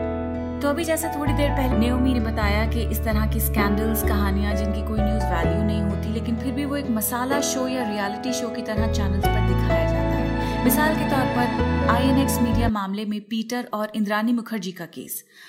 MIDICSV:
0, 0, Header, 1, 6, 480
1, 0, Start_track
1, 0, Key_signature, 3, "major"
1, 0, Tempo, 928793
1, 888, Time_signature, 4, 2, 24, 8
1, 3294, Tempo, 955414
1, 4734, Tempo, 937500
1, 6502, End_track
2, 0, Start_track
2, 0, Title_t, "Violin section"
2, 0, Program_c, 0, 48
2, 4733, Note_on_c, 0, 81, 91
2, 6502, Note_off_c, 0, 81, 0
2, 6502, End_track
3, 0, Start_track
3, 0, Title_t, "Grand piano"
3, 0, Program_c, 1, 0
3, 0, Control_c, 1, 64, 127
3, 0, Note_on_c, 1, 47, 50
3, 0, Note_on_c, 1, 59, 60
3, 0, Note_on_c, 1, 64, 57
3, 0, Note_on_c, 1, 69, 54
3, 0, Note_on_c, 1, 76, 71
3, 533, Note_on_c, 1, 81, 48
3, 536, Note_on_c, 1, 78, 42
3, 645, Note_off_c, 1, 81, 0
3, 646, Note_off_c, 1, 78, 0
3, 653, Note_on_c, 1, 83, 50
3, 655, Note_on_c, 1, 80, 42
3, 765, Note_off_c, 1, 83, 0
3, 766, Note_off_c, 1, 80, 0
3, 770, Note_on_c, 1, 81, 49
3, 775, Note_on_c, 1, 78, 44
3, 838, Note_off_c, 1, 59, 0
3, 841, Note_off_c, 1, 64, 0
3, 842, Note_off_c, 1, 69, 0
3, 842, Note_off_c, 1, 76, 0
3, 885, Note_on_c, 1, 57, 64
3, 886, Note_on_c, 1, 62, 56
3, 888, Note_on_c, 1, 45, 51
3, 889, Note_on_c, 1, 66, 58
3, 893, Note_on_c, 1, 74, 70
3, 896, Control_c, 1, 64, 0
3, 899, Note_off_c, 1, 47, 0
3, 996, Control_c, 1, 64, 127
3, 997, Note_off_c, 1, 81, 0
3, 999, Note_off_c, 1, 78, 0
3, 1587, Note_off_c, 1, 45, 0
3, 1797, Note_off_c, 1, 57, 0
3, 1798, Note_off_c, 1, 62, 0
3, 1799, Note_off_c, 1, 66, 0
3, 1801, Note_off_c, 1, 74, 0
3, 1844, Note_on_c, 1, 57, 67
3, 1848, Note_on_c, 1, 62, 57
3, 1850, Note_on_c, 1, 66, 60
3, 1852, Note_on_c, 1, 68, 73
3, 2330, Note_on_c, 1, 76, 55
3, 2333, Note_on_c, 1, 73, 46
3, 2559, Note_off_c, 1, 76, 0
3, 2561, Note_off_c, 1, 73, 0
3, 2575, Note_on_c, 1, 78, 55
3, 2577, Note_on_c, 1, 74, 47
3, 2686, Note_off_c, 1, 78, 0
3, 2688, Note_off_c, 1, 74, 0
3, 2690, Note_on_c, 1, 81, 52
3, 2693, Note_on_c, 1, 78, 41
3, 2762, Note_off_c, 1, 57, 0
3, 2764, Note_off_c, 1, 62, 0
3, 2765, Note_off_c, 1, 66, 0
3, 2766, Note_off_c, 1, 68, 0
3, 2805, Note_on_c, 1, 59, 61
3, 2805, Note_on_c, 1, 64, 60
3, 2809, Note_on_c, 1, 47, 56
3, 2809, Note_on_c, 1, 68, 59
3, 2813, Note_on_c, 1, 76, 74
3, 2818, Control_c, 1, 64, 0
3, 2917, Control_c, 1, 64, 127
3, 2919, Note_off_c, 1, 81, 0
3, 2921, Note_off_c, 1, 78, 0
3, 3511, Note_off_c, 1, 47, 0
3, 3721, Note_off_c, 1, 59, 0
3, 3721, Note_off_c, 1, 64, 0
3, 3723, Note_off_c, 1, 68, 0
3, 3725, Note_off_c, 1, 76, 0
3, 3765, Note_on_c, 1, 59, 62
3, 3767, Note_on_c, 1, 64, 56
3, 3770, Note_on_c, 1, 68, 57
3, 3775, Note_on_c, 1, 76, 68
3, 4012, Note_on_c, 1, 80, 52
3, 4125, Note_off_c, 1, 80, 0
3, 4131, Note_on_c, 1, 78, 46
3, 4242, Note_off_c, 1, 76, 0
3, 4246, Note_off_c, 1, 78, 0
3, 4250, Note_on_c, 1, 76, 54
3, 4477, Note_off_c, 1, 76, 0
3, 4492, Note_on_c, 1, 73, 49
3, 4684, Note_off_c, 1, 59, 0
3, 4686, Note_off_c, 1, 64, 0
3, 4687, Note_off_c, 1, 68, 0
3, 4716, Note_off_c, 1, 73, 0
3, 4731, Note_on_c, 1, 78, 99
3, 4738, Note_on_c, 1, 66, 81
3, 4742, Control_c, 1, 64, 0
3, 4819, Control_c, 1, 64, 127
3, 4961, Note_off_c, 1, 66, 0
3, 4968, Note_on_c, 1, 76, 97
3, 4972, Note_on_c, 1, 64, 75
3, 4981, Note_off_c, 1, 78, 0
3, 5454, Note_on_c, 1, 49, 52
3, 5458, Note_on_c, 1, 57, 51
3, 5460, Note_on_c, 1, 59, 63
3, 5676, Note_off_c, 1, 64, 0
3, 5699, Note_on_c, 1, 73, 82
3, 5702, Note_on_c, 1, 61, 72
3, 5716, Note_off_c, 1, 76, 0
3, 5775, Note_off_c, 1, 49, 0
3, 5777, Note_off_c, 1, 57, 0
3, 5778, Note_off_c, 1, 59, 0
3, 5922, Note_off_c, 1, 73, 0
3, 5923, Note_off_c, 1, 61, 0
3, 5935, Note_on_c, 1, 71, 78
3, 5939, Note_on_c, 1, 59, 63
3, 6047, Note_off_c, 1, 71, 0
3, 6049, Note_off_c, 1, 59, 0
3, 6054, Note_on_c, 1, 73, 70
3, 6056, Note_on_c, 1, 61, 56
3, 6393, Note_off_c, 1, 73, 0
3, 6394, Note_off_c, 1, 61, 0
3, 6502, End_track
4, 0, Start_track
4, 0, Title_t, "Steel-string acoustic guitar"
4, 0, Program_c, 2, 25
4, 0, Note_on_c, 2, 40, 58
4, 0, Note_on_c, 2, 57, 42
4, 0, Note_on_c, 2, 59, 43
4, 0, Note_on_c, 2, 64, 45
4, 176, Note_off_c, 2, 64, 0
4, 178, Note_on_c, 2, 64, 47
4, 409, Note_off_c, 2, 59, 0
4, 415, Note_on_c, 2, 59, 45
4, 650, Note_off_c, 2, 64, 0
4, 656, Note_on_c, 2, 64, 48
4, 889, Note_off_c, 2, 40, 0
4, 939, Note_off_c, 2, 59, 0
4, 940, Note_off_c, 2, 64, 0
4, 1133, Note_off_c, 2, 57, 0
4, 1135, Note_on_c, 2, 57, 50
4, 1369, Note_on_c, 2, 62, 46
4, 1601, Note_off_c, 2, 57, 0
4, 1607, Note_on_c, 2, 57, 48
4, 1842, Note_off_c, 2, 62, 0
4, 1848, Note_on_c, 2, 62, 47
4, 2083, Note_on_c, 2, 66, 51
4, 2319, Note_off_c, 2, 62, 0
4, 2325, Note_on_c, 2, 62, 47
4, 2564, Note_off_c, 2, 66, 0
4, 2570, Note_on_c, 2, 66, 49
4, 2806, Note_on_c, 2, 40, 61
4, 2858, Note_off_c, 2, 62, 0
4, 2859, Note_off_c, 2, 57, 0
4, 2859, Note_off_c, 2, 66, 0
4, 3049, Note_on_c, 2, 56, 47
4, 3294, Note_on_c, 2, 59, 44
4, 3523, Note_off_c, 2, 56, 0
4, 3529, Note_on_c, 2, 56, 46
4, 3767, Note_off_c, 2, 59, 0
4, 3769, Note_on_c, 2, 59, 47
4, 4011, Note_on_c, 2, 68, 46
4, 4253, Note_off_c, 2, 59, 0
4, 4255, Note_on_c, 2, 59, 45
4, 4491, Note_off_c, 2, 68, 0
4, 4497, Note_on_c, 2, 68, 46
4, 4733, Note_off_c, 2, 40, 0
4, 4735, Note_on_c, 2, 45, 71
4, 4781, Note_off_c, 2, 56, 0
4, 4783, Note_off_c, 2, 68, 0
4, 4855, Note_off_c, 2, 59, 0
4, 4855, Note_on_c, 2, 59, 50
4, 4977, Note_on_c, 2, 64, 64
4, 5097, Note_on_c, 2, 61, 59
4, 5211, Note_off_c, 2, 59, 0
4, 5213, Note_on_c, 2, 59, 58
4, 5327, Note_off_c, 2, 64, 0
4, 5333, Note_on_c, 2, 64, 62
4, 5448, Note_off_c, 2, 61, 0
4, 5454, Note_on_c, 2, 61, 59
4, 5570, Note_off_c, 2, 59, 0
4, 5572, Note_on_c, 2, 59, 54
4, 5688, Note_off_c, 2, 45, 0
4, 5694, Note_on_c, 2, 45, 75
4, 5813, Note_off_c, 2, 59, 0
4, 5815, Note_on_c, 2, 59, 58
4, 5932, Note_off_c, 2, 64, 0
4, 5938, Note_on_c, 2, 64, 62
4, 6051, Note_off_c, 2, 61, 0
4, 6057, Note_on_c, 2, 61, 49
4, 6171, Note_off_c, 2, 59, 0
4, 6173, Note_on_c, 2, 59, 58
4, 6287, Note_off_c, 2, 64, 0
4, 6293, Note_on_c, 2, 64, 60
4, 6406, Note_off_c, 2, 61, 0
4, 6412, Note_on_c, 2, 61, 58
4, 6502, Note_off_c, 2, 45, 0
4, 6502, Note_off_c, 2, 59, 0
4, 6502, Note_off_c, 2, 61, 0
4, 6502, Note_off_c, 2, 64, 0
4, 6502, End_track
5, 0, Start_track
5, 0, Title_t, "String section"
5, 0, Program_c, 3, 48
5, 4735, Note_on_c, 3, 52, 69
5, 4737, Note_on_c, 3, 59, 65
5, 4739, Note_on_c, 3, 64, 82
5, 4740, Note_on_c, 3, 49, 73
5, 4740, Note_on_c, 3, 57, 68
5, 6502, Note_off_c, 3, 49, 0
5, 6502, Note_off_c, 3, 52, 0
5, 6502, Note_off_c, 3, 57, 0
5, 6502, Note_off_c, 3, 59, 0
5, 6502, Note_off_c, 3, 64, 0
5, 6502, End_track
6, 0, Start_track
6, 0, Title_t, "Fretless electric bass"
6, 0, Program_c, 4, 35
6, 0, Note_on_c, 4, 28, 65
6, 631, Note_off_c, 4, 28, 0
6, 655, Note_on_c, 4, 33, 71
6, 893, Note_off_c, 4, 33, 0
6, 893, Note_on_c, 4, 38, 75
6, 1229, Note_off_c, 4, 38, 0
6, 1251, Note_on_c, 4, 38, 65
6, 1589, Note_off_c, 4, 38, 0
6, 1613, Note_on_c, 4, 37, 70
6, 2068, Note_off_c, 4, 37, 0
6, 2087, Note_on_c, 4, 38, 69
6, 2550, Note_off_c, 4, 38, 0
6, 2568, Note_on_c, 4, 35, 73
6, 2793, Note_off_c, 4, 35, 0
6, 2813, Note_on_c, 4, 40, 79
6, 4478, Note_off_c, 4, 40, 0
6, 4499, Note_on_c, 4, 28, 65
6, 4719, Note_off_c, 4, 28, 0
6, 4736, Note_on_c, 4, 33, 98
6, 5918, Note_off_c, 4, 33, 0
6, 5940, Note_on_c, 4, 40, 75
6, 6396, Note_off_c, 4, 40, 0
6, 6415, Note_on_c, 4, 30, 91
6, 6502, Note_off_c, 4, 30, 0
6, 6502, End_track
0, 0, End_of_file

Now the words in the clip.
तो अभी जैसे थोड़ी देर पहले नेओमी ने बताया कि इस तरह की स्कैंडल्स कहानियाँ जिनकी कोई न्यूज़ वैल्यू नहीं होती, लेकिन फिर भी वो एक मसाला शो या रियलिटी शो की तरह चैनल्स पर दिखाया जाता है। मिसाल के तौर पर आईएनएक्स मीडिया मामले में पीटर और इंद्रानी मुखर्जी का केस,